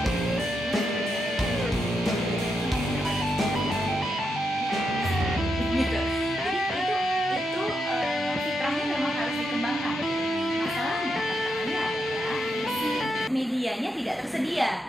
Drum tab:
HH |o-o-o-o-o-o-o-o-|o-o-o-o---------|----------------|----------------|
SD |----o----o--o---|----o-------o---|----------------|----------------|
T1 |----------------|-------------o--|----------------|----------------|
T2 |----------------|--------------o-|----------------|----------------|
FT |----------------|---------------o|----------------|----------------|
BD |o-------o-o-----|o---------------|----------------|----------------|

HH |----------------|
SD |----------------|
T1 |----------------|
T2 |----------------|
FT |----------------|
BD |----------------|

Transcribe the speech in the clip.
yang berhubungan dengan teknik gitu. Yang Iya. situ kesempatannya terbatas, maka dia Hmm. akan jadi orang teknik yang bisik nanti gitu. Jadi itu itu eh, fitrahnya memang harus dikembangkan gitu. Masalahnya tantangannya adalah si medianya tidak tersedia.